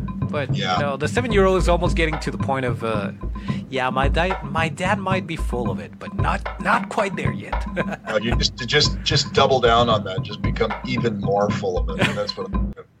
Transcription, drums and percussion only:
0.08 taiko high medium
0.08 high woodblock soft
0.22 taiko low-mid loud
0.22 taiko mid loud
0.22 taiko high medium
0.22 high woodblock soft
0.36 taiko low-mid medium
0.36 taiko mid medium
0.49 taiko low-mid loud
0.49 taiko mid medium
0.49 taiko high medium
0.64 taiko high medium
0.77 taiko low-mid medium
0.77 taiko mid medium
0.77 taiko high medium
0.77 high woodblock medium
1.04 taiko low-mid medium
1.04 taiko mid medium
1.04 taiko high medium
1.17 taiko low-mid medium
1.17 taiko mid medium
1.17 taiko high medium
1.17 high woodblock soft
1.30 taiko medium
1.30 taiko low-mid loud
1.30 taiko mid medium
1.30 taiko high medium
1.30 high woodblock soft
1.58 taiko medium
1.58 taiko high medium
1.58 high woodblock soft
1.72 taiko high medium
1.85 taiko medium
1.85 taiko low-mid medium
1.85 taiko mid medium
1.85 taiko high medium
1.85 high woodblock soft
2.13 taiko rim medium
2.13 high woodblock soft
2.26 taiko high soft
2.26 high woodblock soft
2.39 taiko low-mid medium
2.39 taiko mid medium
2.39 taiko high medium
2.39 high woodblock soft
2.67 taiko low-mid medium
2.67 taiko mid medium
2.67 taiko high soft
2.67 high woodblock soft
2.80 taiko high soft
2.80 high woodblock soft
2.94 taiko low-mid medium
2.94 taiko mid medium
2.94 taiko high medium
2.94 high woodblock soft
3.21 taiko medium
3.21 high woodblock soft
3.35 taiko high medium
3.35 high woodblock soft
3.48 taiko low-mid medium
3.48 taiko mid medium
3.48 taiko high medium
3.48 high woodblock soft
3.76 high woodblock soft
3.90 taiko high medium
4.03 taiko medium
4.03 taiko low-mid medium
4.03 taiko mid medium
4.03 taiko high medium
4.03 high woodblock soft
4.30 taiko rim medium
4.30 high woodblock soft
4.44 taiko high medium
4.44 high woodblock soft
4.58 taiko low-mid medium
4.58 taiko mid medium
4.58 taiko high medium
4.58 high woodblock soft
4.85 taiko low-mid medium
4.85 taiko mid medium
4.85 taiko high medium
4.85 high woodblock soft
4.98 taiko high medium
4.98 high woodblock soft
5.11 taiko low-mid medium
5.11 taiko mid medium
5.11 taiko high medium
5.11 high woodblock medium
5.38 taiko medium
5.38 high woodblock soft
5.52 taiko high soft
5.52 high woodblock soft
5.65 taiko low-mid medium
5.65 taiko mid medium
5.65 taiko high medium
5.65 high woodblock medium
6.06 taiko high medium
6.06 high woodblock soft
6.19 taiko loud
6.19 taiko low-mid medium
6.19 taiko mid medium
6.19 taiko high medium
6.19 high woodblock medium
6.46 taiko rim medium
6.46 high woodblock soft
6.60 taiko high medium
6.60 high woodblock soft
6.72 taiko rim medium
6.72 taiko high medium
6.72 high woodblock medium
6.99 taiko rim medium
6.99 taiko high soft
6.99 high woodblock soft
7.14 taiko high medium
7.14 high woodblock soft
7.25 taiko low-mid medium
7.25 taiko mid medium
7.25 taiko high medium
7.25 high woodblock medium
7.52 taiko rim medium
7.52 taiko medium
7.52 high woodblock soft
7.66 taiko high medium
7.66 high woodblock soft
7.80 taiko high medium
7.80 high woodblock medium
8.07 high woodblock soft
8.19 taiko high medium
8.19 high woodblock soft
8.32 taiko loud
8.32 taiko low-mid medium
8.32 taiko mid medium
8.32 taiko high medium
8.32 high woodblock soft
8.59 high woodblock soft
8.72 taiko high soft
8.72 high woodblock soft
8.84 taiko medium
8.84 taiko low-mid medium
8.84 taiko mid medium
8.84 taiko high medium
8.84 high woodblock medium
9.11 taiko low-mid medium
9.11 taiko mid medium
9.11 taiko high soft
9.11 high woodblock soft
9.25 taiko high soft
9.25 high woodblock soft
9.37 taiko low-mid medium
9.37 taiko mid medium
9.37 taiko high medium
9.37 high woodblock medium
9.51 taiko low-mid medium
9.51 taiko mid medium
9.65 taiko medium
9.65 taiko low-mid medium
9.65 taiko mid medium
9.65 high woodblock soft
9.78 taiko low-mid medium
9.78 taiko mid medium
9.78 taiko high medium
9.78 high woodblock soft
9.91 taiko low-mid medium
9.91 taiko mid medium
9.91 taiko high medium
9.91 high woodblock soft
10.17 taiko low-mid medium
10.17 taiko mid loud
10.17 high woodblock soft
10.31 taiko high medium
10.31 high woodblock soft
10.44 taiko medium
10.44 taiko low-mid medium
10.44 taiko mid loud
10.44 taiko high medium
10.44 high woodblock medium
10.70 taiko rim medium
10.70 high woodblock soft
10.83 taiko high medium
10.83 high woodblock soft
10.97 taiko low-mid medium
10.97 taiko mid loud
10.97 taiko high medium
10.97 high woodblock medium
11.23 taiko low-mid medium
11.23 taiko mid loud
11.23 taiko high medium
11.23 high woodblock soft
11.36 taiko high medium
11.36 high woodblock soft
11.49 taiko low-mid medium
11.49 taiko mid medium
11.49 taiko high medium
11.49 high woodblock medium
11.77 taiko medium
11.77 high woodblock soft
11.89 taiko high medium
11.89 high woodblock soft
12.01 taiko low-mid loud
12.01 taiko mid medium
12.01 taiko high medium
12.01 high woodblock medium
12.29 high woodblock soft
12.41 taiko high medium
12.41 high woodblock soft
12.54 taiko medium
12.54 taiko low-mid loud
12.54 taiko mid medium
12.54 taiko high medium
12.54 high woodblock medium

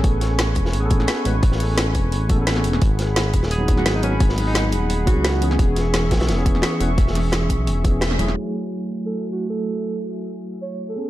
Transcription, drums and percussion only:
0.04 kick loud
0.04 closed hi-hat medium
0.21 snare soft
0.21 closed hi-hat medium
0.38 snare loud
0.38 closed hi-hat medium
0.55 kick medium
0.55 closed hi-hat medium
0.66 snare soft
0.73 closed hi-hat medium
0.90 kick loud
0.90 closed hi-hat medium
1.00 snare soft
1.08 snare loud
1.08 closed hi-hat medium
1.25 closed hi-hat medium
1.43 kick loud
1.43 closed hi-hat medium
1.52 snare soft
1.60 closed hi-hat medium
1.60 open hi-hat medium
1.78 snare loud
1.78 closed hi-hat medium
1.78 closed hi-hat loud
1.95 kick medium
1.95 closed hi-hat medium
2.12 closed hi-hat medium
2.30 kick loud
2.30 closed hi-hat medium
2.47 snare loud
2.47 closed hi-hat medium
2.56 snare medium
2.64 closed hi-hat medium
2.73 snare medium
2.82 kick loud
2.82 closed hi-hat medium
2.99 snare soft
2.99 closed hi-hat medium
3.16 snare loud
3.16 closed hi-hat medium
3.34 kick medium
3.34 closed hi-hat medium
3.43 snare medium
3.51 closed hi-hat medium
3.68 kick loud
3.68 closed hi-hat medium
3.77 snare soft
3.86 snare loud
3.86 closed hi-hat medium
4.03 closed hi-hat medium
4.20 kick loud
4.20 closed hi-hat medium
4.29 snare soft
4.38 closed hi-hat medium
4.38 open hi-hat medium
4.55 snare loud
4.55 closed hi-hat medium
4.72 closed hi-hat medium
4.90 closed hi-hat medium
5.07 kick loud
5.07 closed hi-hat medium
5.25 snare loud
5.25 closed hi-hat medium
5.42 closed hi-hat medium
5.51 snare medium
5.59 kick loud
5.59 closed hi-hat medium
5.76 snare soft
5.76 closed hi-hat loud
5.76 closed hi-hat medium
5.94 snare loud
5.94 closed hi-hat medium
6.11 kick medium
6.11 snare loud
6.11 closed hi-hat medium
6.20 snare loud
6.20 closed hi-hat medium
6.29 snare loud
6.29 closed hi-hat medium
6.46 kick loud
6.46 closed hi-hat medium
6.55 snare soft
6.62 snare loud
6.62 closed hi-hat medium
6.62 closed hi-hat loud
6.81 closed hi-hat medium
6.98 kick loud
6.98 closed hi-hat medium
7.07 snare soft
7.15 snare soft
7.15 closed hi-hat loud
7.15 open hi-hat medium
7.32 snare loud
7.32 closed hi-hat medium
7.49 kick medium
7.49 closed hi-hat medium
7.49 closed hi-hat loud
7.67 closed hi-hat medium
7.84 kick loud
7.84 closed hi-hat medium
7.84 closed hi-hat loud
8.01 snare loud
8.01 closed hi-hat medium
8.11 snare medium
8.19 closed hi-hat medium
8.19 closed hi-hat loud
8.28 snare medium
8.37 crash medium

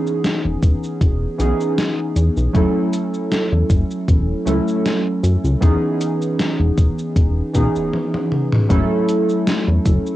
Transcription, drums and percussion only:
0.07 cabasa soft
0.24 snare loud
0.24 closed hi-hat medium
0.24 cabasa soft
0.62 kick loud
0.62 closed hi-hat medium
0.62 cabasa medium
0.83 cabasa soft
1.01 kick loud
1.01 closed hi-hat medium
1.01 cabasa soft
1.40 closed hi-hat medium
1.40 cabasa medium
1.60 cabasa soft
1.78 snare loud
1.78 closed hi-hat medium
1.78 cabasa soft
2.16 closed hi-hat medium
2.16 cabasa medium
2.37 cabasa soft
2.55 kick loud
2.55 closed hi-hat medium
2.55 cabasa soft
2.93 closed hi-hat medium
2.93 cabasa medium
3.14 cabasa soft
3.32 snare loud
3.32 closed hi-hat medium
3.32 cabasa soft
3.70 kick loud
3.70 closed hi-hat medium
3.70 cabasa medium
3.91 cabasa soft
4.08 kick loud
4.08 closed hi-hat medium
4.08 cabasa soft
4.47 closed hi-hat medium
4.47 cabasa medium
4.68 cabasa soft
4.86 snare loud
4.86 closed hi-hat medium
4.86 cabasa soft
5.24 closed hi-hat medium
5.24 cabasa medium
5.45 cabasa soft
5.62 kick loud
5.62 closed hi-hat medium
5.62 cabasa soft
6.01 closed hi-hat medium
6.01 cabasa medium
6.22 cabasa soft
6.39 snare loud
6.39 closed hi-hat medium
6.39 cabasa soft
6.78 kick loud
6.78 closed hi-hat medium
6.78 cabasa medium
6.99 cabasa soft
7.16 kick loud
7.16 closed hi-hat medium
7.16 cabasa soft
7.55 kick medium
7.55 closed hi-hat medium
7.55 cabasa medium
7.75 cabasa soft
7.93 high tom medium
8.14 high tom medium
8.32 mid tom medium
8.52 mid tom medium
8.70 kick loud
8.70 closed hi-hat medium
8.70 cabasa soft
9.09 closed hi-hat medium
9.09 cabasa medium
9.29 cabasa soft
9.47 snare loud
9.47 closed hi-hat medium
9.47 cabasa soft
9.86 kick loud
9.86 closed hi-hat medium
9.86 cabasa medium
10.06 cabasa soft

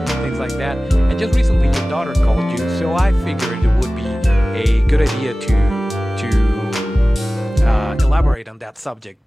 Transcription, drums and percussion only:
0.07 clap loud
0.07 closed hi-hat medium
0.50 closed hi-hat medium
0.91 kick loud
0.91 closed hi-hat medium
1.32 kick loud
1.32 closed hi-hat medium
1.54 kick medium
1.74 clap loud
1.74 closed hi-hat medium
2.15 kick loud
2.15 closed hi-hat medium
2.57 closed hi-hat medium
2.98 kick medium
2.98 closed hi-hat medium
3.40 clap loud
3.40 closed hi-hat medium
3.62 kick medium
3.82 closed hi-hat medium
4.24 kick loud
4.24 closed hi-hat medium
4.65 kick loud
4.65 closed hi-hat medium
4.87 kick medium
5.07 clap loud
5.07 closed hi-hat medium
5.48 kick loud
5.48 closed hi-hat medium
5.90 closed hi-hat medium
6.32 kick medium
6.32 closed hi-hat medium
6.73 clap loud
6.73 closed hi-hat medium
6.95 kick loud
7.16 open hi-hat medium
7.57 kick loud
7.57 closed hi-hat medium
7.99 kick loud
7.99 closed hi-hat medium
8.20 kick medium

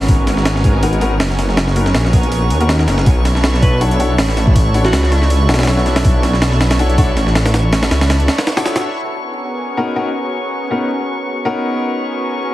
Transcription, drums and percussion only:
0.08 kick loud
0.08 open hi-hat medium
0.27 snare soft
0.27 open hi-hat medium
0.37 snare soft
0.45 snare loud
0.45 open hi-hat medium
0.56 snare soft
0.64 kick medium
0.64 open hi-hat medium
0.83 open hi-hat medium
0.93 closed hi-hat soft
1.01 open hi-hat medium
1.20 snare loud
1.20 open hi-hat medium
1.30 snare soft
1.39 snare soft
1.39 open hi-hat medium
1.49 snare soft
1.57 snare loud
1.57 open hi-hat medium
1.67 snare soft
1.76 open hi-hat medium
1.86 snare medium
1.94 snare loud
1.94 open hi-hat medium
2.05 snare soft
2.13 kick medium
2.13 open hi-hat medium
2.23 closed hi-hat soft
2.32 open hi-hat medium
2.50 open hi-hat medium
2.61 closed hi-hat soft
2.69 snare loud
2.69 open hi-hat medium
2.79 snare medium
2.88 snare medium
2.88 open hi-hat medium
2.98 snare medium
3.06 kick loud
3.06 open hi-hat medium
3.25 snare soft
3.25 open hi-hat medium
3.35 snare soft
3.44 snare loud
3.44 open hi-hat medium
3.54 snare soft
3.62 kick medium
3.62 open hi-hat medium
3.81 open hi-hat medium
3.91 closed hi-hat soft
4.00 open hi-hat medium
4.18 snare loud
4.18 open hi-hat medium
4.29 snare soft
4.37 snare soft
4.37 open hi-hat medium
4.47 kick loud
4.56 kick loud
4.56 open hi-hat medium
4.74 open hi-hat medium
4.85 snare medium
4.93 snare loud
4.93 open hi-hat medium
5.03 snare soft
5.12 snare soft
5.12 open hi-hat medium
5.22 snare soft
5.30 open hi-hat medium
5.49 snare medium
5.49 open hi-hat medium
5.54 snare medium
5.54 open hi-hat medium
5.59 snare medium
5.59 open hi-hat medium
5.63 snare medium
5.63 open hi-hat medium
5.67 snare loud
5.67 open hi-hat medium
5.78 snare soft
5.86 snare soft
5.86 open hi-hat medium
5.96 snare loud
5.96 open hi-hat medium
6.05 kick loud
6.05 open hi-hat medium
6.23 snare soft
6.23 open hi-hat medium
6.33 snare soft
6.42 snare loud
6.42 open hi-hat medium
6.52 snare soft
6.61 snare loud
6.61 open hi-hat medium
6.71 snare loud
6.71 open hi-hat medium
6.79 open hi-hat medium
6.90 closed hi-hat soft
6.98 kick loud
6.98 open hi-hat medium
7.17 snare soft
7.17 open hi-hat medium
7.27 snare soft
7.35 snare loud
7.35 open hi-hat medium
7.45 snare loud
7.45 open hi-hat medium
7.54 snare loud
7.54 open hi-hat medium
7.73 snare loud
7.73 open hi-hat medium
7.83 snare loud
7.83 open hi-hat medium
7.91 snare loud
7.91 open hi-hat medium
8.01 snare loud
8.01 open hi-hat medium
8.10 snare loud
8.10 open hi-hat medium
8.20 closed hi-hat soft
8.28 snare loud
8.28 open hi-hat medium
8.38 snare loud
8.38 open hi-hat medium
8.47 snare loud
8.47 open hi-hat medium
8.57 snare loud
8.57 open hi-hat medium
8.66 snare loud
8.66 open hi-hat medium
8.76 snare loud
8.76 open hi-hat medium

